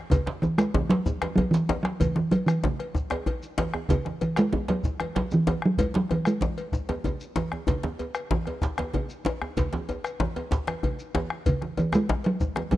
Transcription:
0.10 C#3, bombo low, cowbell, djembe tone, djembe bass, low conga, shekere
0.26 bombo rim, djembe slap, high conga
0.42 E3, djembe slap, djembe tone, shekere
0.58 G#3, bombo rim, cowbell, djembe slap, shekere
0.74 djembe slap, djembe tone, high conga, djembe bass, low conga
0.90 F#3, bombo rim, cowbell, djembe slap, high conga
1.06 bombo low, djembe tone, shekere
1.22 bombo rim, cowbell, djembe slap, high conga
1.36 F#3, bombo rim, cowbell, djembe tone, djembe bass, low conga
1.51 E3, djembe slap, high conga, shekere
1.69 cowbell, djembe slap, djembe tone, high conga
1.83 F#3, bombo rim, djembe slap
2.00 E3, bombo low, cowbell, djembe bass, low conga, shekere
2.16 E3, bombo rim, djembe slap, high conga
2.31 F#3, cowbell, djembe slap, djembe tone, shekere
2.46 E3, bombo rim, cowbell, shekere
2.64 djembe slap, high conga, djembe bass, low conga
2.80 bombo rim, cowbell, djembe slap, high conga
2.95 bombo low, djembe tone, shekere
3.10 bombo rim, cowbell, djembe slap, djembe tone
3.26 bombo rim, cowbell, djembe bass, low conga
3.43 high conga, shekere
3.58 cowbell, djembe slap, djembe tone, high conga
3.74 bombo rim, djembe tone
3.89 C#3, bombo low, cowbell, djembe tone, low conga, djembe bass, shekere
4.05 bombo rim, djembe slap, high conga
4.21 E3, cowbell, djembe slap, djembe tone, shekere
4.36 G#3, bombo rim, cowbell, djembe slap, shekere
4.53 high conga, djembe tone, low conga, djembe bass
4.68 F#3, bombo rim, cowbell, djembe slap, djembe tone
4.83 bombo low, djembe tone, shekere
5.00 bombo rim, cowbell, djembe slap, high conga
5.15 F#3, bombo rim, cowbell, djembe slap, djembe bass, low conga
5.31 E3, high conga, djembe tone, shekere
5.47 cowbell, djembe slap, high conga, djembe tone
5.62 F#3, bombo rim
5.77 G#3, bombo low, cowbell, low conga, djembe bass, shekere
5.94 F#3, bombo rim, djembe slap, high conga
6.09 E3, bombo rim, cowbell, high conga, djembe tone
6.25 G#3, bombo rim, cowbell, djembe slap, shekere
6.41 bombo rim, djembe slap, high conga, low conga, djembe bass, shekere
6.57 cowbell, high conga, shekere
6.72 bombo low, djembe tone, high conga, shekere
6.89 cowbell, djembe slap, djembe tone, high conga
7.04 cowbell, djembe tone, low conga, djembe bass, shekere
7.20 djembe slap, shekere
7.36 bombo rim, cowbell, djembe slap, djembe tone, high conga, shekere
7.52 bombo rim, djembe tone
7.67 bombo low, cowbell, djembe slap, djembe bass, low conga, shekere
7.83 bombo rim, djembe slap, djembe tone, high conga
7.99 cowbell, djembe slap, djembe tone, shekere
8.15 bombo rim, cowbell, shekere
8.31 djembe slap, high conga, djembe bass, low conga
8.46 bombo rim, cowbell, djembe slap, high conga, djembe tone
8.62 bombo low, djembe slap, djembe tone, shekere
8.78 bombo rim, cowbell, djembe slap, high conga, djembe tone
8.94 bombo rim, cowbell, djembe tone, low conga, djembe bass
9.09 high conga, shekere
9.25 cowbell, djembe slap, high conga, djembe tone
9.42 bombo rim, djembe tone
9.57 bombo low, cowbell, djembe slap, low conga, djembe bass, shekere
9.73 bombo rim, djembe slap, high conga, djembe tone
9.89 cowbell, djembe tone, shekere
10.04 bombo rim, cowbell, shekere
10.20 djembe slap, high conga, djembe bass, low conga
10.36 cowbell, djembe slap, djembe tone, high conga
10.51 bombo low, djembe slap, djembe tone, shekere
10.67 bombo rim, cowbell, djembe slap, high conga
10.83 bombo rim, cowbell, djembe bass, low conga
10.99 high conga, shekere
11.14 cowbell, djembe slap, high conga, djembe tone
11.30 bombo rim
11.46 C#3, bombo low, cowbell, low conga, djembe bass, shekere
11.62 bombo rim, djembe slap, high conga
11.77 E3, cowbell, djembe slap, djembe tone, shekere
11.92 G#3, bombo rim, cowbell, djembe tone, shekere
12.09 djembe slap, high conga, low conga, djembe bass
12.24 F#3, bombo rim, cowbell, djembe slap, high conga
12.40 bombo low, djembe tone, shekere
12.56 bombo rim, cowbell, djembe slap, djembe tone, high conga
12.71 F#3, bombo rim, cowbell, djembe tone, djembe bass, low conga

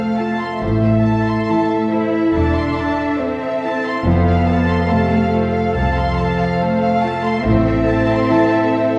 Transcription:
Already playing: F2 C3 A3 F4 A4 F5
0.19 F4 A5
0.41 C6
0.61 A1 A2 A3 A4 C5 E5
0.85 E5
1.04 A5
1.28 C6
1.49 E3 A4 A5
1.71 E5
1.92 E4 C5
2.13 E5
2.34 E1 E3 D4 A5
2.56 C6
2.78 A5
2.99 E5
3.20 C4 A4 C5
3.42 E5
3.64 E4 A5
3.85 C6
4.04 F1 F2 B3 A4 C5 F5
4.29 F5
4.48 A3 A5
4.70 C6
4.90 C3 A3 A4 A5
5.12 F5
5.33 F4 C5
5.53 F5
5.74 C2 C3 F3 A5
5.97 C6
6.18 C4 A5
6.40 F5
6.60 A3 A4 C5
6.82 F5
7.04 F4 A5
7.24 C6
7.44 A1 A2 C4 A4 C5 E5
7.70 E5
7.88 C4 A5
8.12 C6
8.30 E3 A4 A5
8.52 E5
8.73 E4 C5

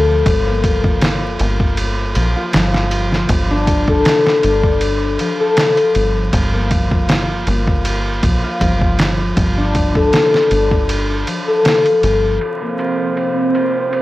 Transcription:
Already playing: D2 F3 D4 A4
0.26 G1 F3, kick, ride
0.47 A#3
0.64 kick, ride
0.84 F4, kick
1.02 snare, ride
1.39 G1 A#3, ride
1.60 kick
1.77 ride
2.15 A#1 F3, ride
2.36 F4
2.53 G1 F3, snare, ride
2.74 snare
2.91 ride
3.12 snare
3.29 G1 F3, kick, ride
3.51 D4
3.67 kick, ride
3.88 A4, kick
4.05 snare, ride
4.27 snare
4.43 G1 D4, ride
4.64 kick
4.81 ride
5.19 F3, ride
5.40 A4
5.57 F3, snare, ride
5.77 ride
5.95 G1, ride
6.33 G1 F3, kick, ride
6.54 A#3
6.71 kick, ride
6.91 F4, kick
7.09 snare, ride
7.47 G1 A#3, ride
7.67 kick
7.85 ride
8.23 A#1 F3, kick, ride
8.44 F4
8.61 G1 F3, kick, ride
8.81 kick
8.99 snare, ride
9.37 G1 F3, kick, ride
9.57 D4
9.75 kick, ride
9.95 A4, kick
10.13 snare, ride
10.34 snare
10.51 G1 D4, ride
10.71 kick
10.89 ride
11.27 F3, ride
11.47 A4
11.65 F3, snare, ride
11.86 ride
12.03 G1, ride
12.40 F3 C4 C5, ride
12.61 A#3
12.79 ride
12.99 F4
13.17 ride
13.54 A#3, ride
13.93 ride

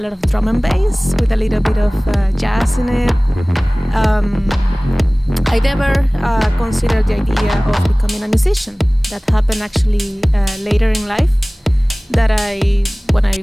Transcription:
0.23 F1, kick
0.37 F1
0.61 D#1
0.71 kick, clap
0.95 F1
1.19 kick
1.42 F1
1.66 G#1, kick, clap
2.03 G#1
2.14 kick
2.27 F1
2.61 F1, kick, clap
2.99 F1
3.09 kick, clap
3.33 F2
3.57 kick, clap
3.70 F1
4.04 F1, kick
4.18 F1
4.41 D#1
4.52 kick, clap
4.76 F1
5.00 kick
5.23 F1
5.47 G#1, kick, clap
5.84 G#1
5.95 kick
6.08 F1
6.42 F1, kick, clap
6.80 F1
6.90 kick, clap
7.03 F2
7.14 G#1
7.38 clap
7.51 F1, clap
7.75 F2, clap
7.85 kick
8.09 open hi-hat
8.33 kick
8.57 open hi-hat
8.81 kick
9.04 open hi-hat
9.28 kick
9.52 open hi-hat
9.76 kick
10.00 open hi-hat
10.23 kick
10.47 open hi-hat
10.71 kick
10.95 open hi-hat
11.19 kick
11.43 open hi-hat
11.66 kick
11.90 open hi-hat
12.14 kick
12.38 open hi-hat
12.61 kick
12.85 open hi-hat
13.09 kick
13.33 open hi-hat

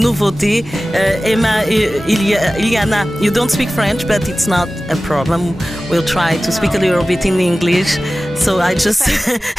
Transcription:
0.01 G1 G2 D3, kick, open hi-hat
0.37 open hi-hat
0.70 A1 G2 E3 B4, snare, open hi-hat
1.06 G2 E3, kick, open hi-hat
1.36 G#4
1.41 B1 G2 F3 A4, kick, open hi-hat
1.66 A4
1.77 kick, open hi-hat
1.90 E4
2.11 C2 G2 E3, snare, open hi-hat
2.46 G2 E3 G4, kick, open hi-hat
2.81 D2 D3 A3 A4, kick, open hi-hat
3.18 open hi-hat
3.51 F#2 D3 B3 D5, snare, open hi-hat
3.86 D3 B3 B4, kick, open hi-hat
4.21 E2 A2 E3 C#5, kick, open hi-hat
4.56 kick, open hi-hat
4.91 C#2 A2 F#3, snare, open hi-hat
5.25 A2 F#3, kick, open hi-hat
5.60 D2 D3 D4, kick, crash
5.96 D2 D3 B4
6.17 D5
6.30 F2 F3 F4, snare, open hi-hat
6.35 E5
6.65 D2 D3 D4, kick
7.00 C3 C4 C5, kick, open hi-hat
7.29 D5
7.36 G#2 G#3 G#4
7.71 D2 D3 D4 D5, snare, open hi-hat
7.92 A4
8.10 B4
8.41 F2 F3 F4, kick, open hi-hat
8.76 C2 C3 C4, kick

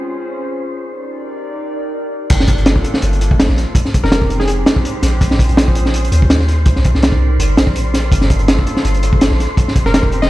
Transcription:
Already playing: C#4 F4 G#4 C5 C6
0.84 D#4 G4 A#4 D5
2.30 G1 A#3 D4 F4 A4 C5 C6, kick, closed hi-hat, crash
2.40 snare
2.47 kick, closed hi-hat
2.58 closed hi-hat
2.66 snare, closed hi-hat
2.76 kick
2.84 closed hi-hat
2.94 snare
3.02 G1, closed hi-hat
3.13 closed hi-hat
3.21 closed hi-hat
3.31 kick
3.40 snare, closed hi-hat
3.49 A#1, snare
3.57 snare, closed hi-hat
3.75 G#3 C4 D#4 G4, kick, closed hi-hat
3.85 snare
3.94 kick, closed hi-hat
4.04 F1 A#4, snare
4.12 A#4, snare, closed hi-hat
4.22 kick
4.30 closed hi-hat
4.40 G#4, snare
4.48 G#4, closed hi-hat
4.66 snare, closed hi-hat
4.76 kick
4.85 closed hi-hat
5.02 A#1, snare, closed hi-hat
5.21 C#4 F4 G#4 C5, kick, closed hi-hat
5.31 snare
5.39 kick, closed hi-hat
5.49 A#1, closed hi-hat
5.57 snare, closed hi-hat
5.68 kick
5.75 closed hi-hat
5.86 snare
5.94 closed hi-hat
6.05 closed hi-hat
6.12 D#2, closed hi-hat
6.22 kick
6.30 snare, closed hi-hat
6.40 snare
6.48 snare, closed hi-hat
6.66 C2 D#4 G4 A#4 D5, kick, closed hi-hat
6.76 snare
6.84 kick, closed hi-hat
6.95 C2, snare
7.03 snare, closed hi-hat
7.12 kick
7.39 G1, closed hi-hat
7.57 A#1, snare, closed hi-hat
7.67 kick
7.76 closed hi-hat
7.94 snare, closed hi-hat
8.12 G1 A#3 D4 F4 A4, kick, closed hi-hat
8.21 snare
8.30 kick, closed hi-hat
8.39 closed hi-hat
8.48 snare, closed hi-hat
8.59 kick
8.67 closed hi-hat
8.77 snare
8.85 G1, closed hi-hat
8.94 closed hi-hat
9.03 closed hi-hat
9.13 kick
9.21 snare, closed hi-hat
9.31 A#1, snare
9.40 snare, closed hi-hat
9.57 G#3 C4 D#4 G4, kick, closed hi-hat
9.68 snare
9.76 kick, closed hi-hat
9.86 F1 A#4, snare
9.94 A#4, snare, closed hi-hat
10.03 kick
10.12 closed hi-hat
10.22 D#5, snare

